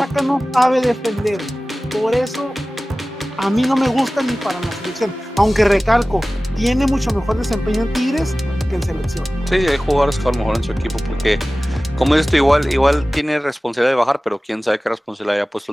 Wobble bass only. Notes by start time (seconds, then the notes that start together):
5.37 F1
5.80 F1
6.23 F1
6.67 G1
7.53 F1
8.18 C2
8.82 F1
9.26 F1
9.69 F1
10.12 G1
10.99 F1
11.42 C2
11.85 C2
12.28 C2
12.71 C2
13.14 C2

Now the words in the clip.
Shaka no sabe defender. Por eso a mí no me gusta ni para la selección. Aunque recalco, tiene mucho mejor desempeño en Tigres que en selección. Sí, hay jugadores que a lo mejor en su equipo, porque como esto igual, igual tiene responsabilidad de bajar, pero quién sabe qué responsabilidad haya puesto